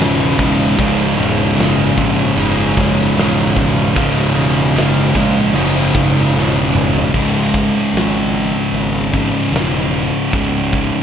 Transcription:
Already playing: C#2 G#2 C#3
0.00 E1 C#2 G#2 C#3, snare
0.39 C#2 G#2 C#3, kick, crash
0.77 C#1 C#2 G#2 C#3, kick, crash
1.18 E1 C#2 G#2 C#3, crash
1.41 snare
1.56 F#1 C#2 G#2 C#3, crash
1.60 snare
1.96 A#1 C#2 G#2 C#3, kick, crash
2.36 F#1 C#2 G#2 C#3, crash
2.76 C#2 G#2 C#3, kick, crash
3.00 snare
3.16 E1 C#2 G#2 C#3, snare, crash
3.55 C#2 G#2 C#3, kick, crash
3.94 C#1 C#2 G#2 C#3, kick, crash
4.34 E1 C#2 G#2 C#3, crash
4.74 F#1 C#2 G#2 C#3, crash
4.78 snare
5.14 A#1 C#2 G#2 C#3, kick, crash
5.54 F#1 C#2 G#2 C#3, crash
5.94 C#2 G#2 C#3, kick, crash
6.17 snare
6.33 E1 C#2 G#2 C#3
6.37 snare
6.73 C#2 G#2 C#3, mid tom
6.95 floor tom
7.12 C#1 C#2 G#2 C#3, kick, crash
7.54 kick, open hi-hat
7.94 G#1, snare, open hi-hat
8.34 open hi-hat
8.73 G#1, open hi-hat
9.12 C#2 G#2 C#3, kick, open hi-hat
9.52 E1 C#2 G#2 C#3, open hi-hat
9.56 snare
9.94 open hi-hat
10.30 C#1 C#2 G#2 C#3, kick, open hi-hat
10.73 kick, open hi-hat

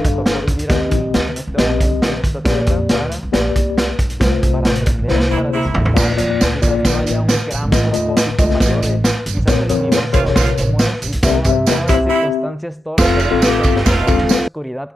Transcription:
Already playing: D4 A4 F5
0.05 G1, kick, closed hi-hat
0.26 snare, closed hi-hat
0.48 D2, kick, closed hi-hat
0.59 closed hi-hat
0.69 D#2 D#3 C4 G4 D#5, kick, snare, closed hi-hat
0.91 A#1, kick, closed hi-hat
1.14 D2, snare, closed hi-hat
1.36 closed hi-hat
1.47 C2
1.57 A#1 C4 G4 D#5, snare, closed hi-hat
1.80 C2, kick, closed hi-hat
2.02 A#1, snare, closed hi-hat
2.24 D#3, kick, closed hi-hat
2.44 A#1 A#2 A#3 G4 D5, kick, snare, closed hi-hat
2.66 F2, kick, closed hi-hat
2.89 D2, snare, closed hi-hat
3.11 closed hi-hat
3.23 C2
3.32 A#1 A#3 G4 D5, snare, closed hi-hat
3.56 C2, kick, closed hi-hat
3.78 snare, closed hi-hat
3.99 B1, kick, closed hi-hat
4.10 closed hi-hat
4.20 C2 C3 G3 F4 C5, kick, snare, closed hi-hat
4.26 A3
4.43 C2, kick, closed hi-hat
4.65 A1, snare, closed hi-hat
4.75 closed hi-hat
4.86 kick, closed hi-hat
4.99 A1
5.08 C2 C3 A#3 E4 C5, snare
5.20 snare
5.31 D2 C3 A#3 E4
5.53 C3 A#3 E4
5.65 C2
5.74 A1, floor tom
5.85 floor tom
5.95 A#1 A#2 A#3 F4 D5, kick, snare, crash, tambourine
6.17 F2 A#3 F4 D5, closed hi-hat, tambourine
6.41 D2, snare, closed hi-hat, tambourine
6.62 A#1 A#3 F4 D5, kick, closed hi-hat, tambourine
6.85 A#1, kick, snare, closed hi-hat, tambourine
7.06 A1, closed hi-hat, tambourine
7.29 snare, closed hi-hat, tambourine
7.50 A#1, closed hi-hat, tambourine
7.63 G#1
7.72 A1 A2 A3 F4 D#5, kick, snare, closed hi-hat, tambourine
7.93 D#2 A3 F4 D#5, closed hi-hat, tambourine
8.16 snare, closed hi-hat, tambourine
8.28 muted upright bass stroke
8.38 C2 G#3 F4 D#5, kick, closed hi-hat, tambourine
8.44 A3
8.49 snare
8.60 A1, kick, snare, closed hi-hat, tambourine
8.82 A1, closed hi-hat, tambourine
9.04 snare, closed hi-hat, tambourine
9.26 G1, closed hi-hat, tambourine
9.37 A1
9.47 A#1 A#2 C4 A#4 C#5, kick, snare, closed hi-hat, tambourine
9.69 F2 C4 A#4 C#5, closed hi-hat, tambourine
9.92 C#3 C4 F4, snare, closed hi-hat, tambourine
10.13 C#2 C3 C#3 C4 F4 A#4 C#5, kick, closed hi-hat, tambourine
10.25 A#1, snare
10.35 A#1 C#3 C4 F4, kick, snare, closed hi-hat, tambourine
10.46 closed hi-hat
10.58 A1, closed hi-hat, tambourine
10.79 snare, closed hi-hat, tambourine
11.02 A#1, closed hi-hat, tambourine
11.12 B1, closed hi-hat
11.23 C2 C3 C4 G4 E5, kick, snare, closed hi-hat, tambourine
11.44 G2 C4 G4 E5, kick, closed hi-hat, tambourine
11.67 E2 C3 G3 E4, snare, closed hi-hat, tambourine
11.88 C2 C3 G3 C4 E4 G4 E5, kick, closed hi-hat, tambourine
12.09 C3 G3 E4
12.98 F1 C3 A3 C4 F4 A4 F5, kick, snare, crash, tambourine
13.09 ride
13.19 ride, tambourine
13.31 A1 C4 F4 A4 F5
13.41 C3 A3 G4, snare, ride, tambourine
13.63 G1, kick, ride, tambourine
13.76 snare
13.85 F1 C3 A3 F4, kick, snare, ride, tambourine
14.07 E1 C4 F4 A4 F5, kick, ride, tambourine
14.19 ride
14.29 C2, snare, ride, tambourine

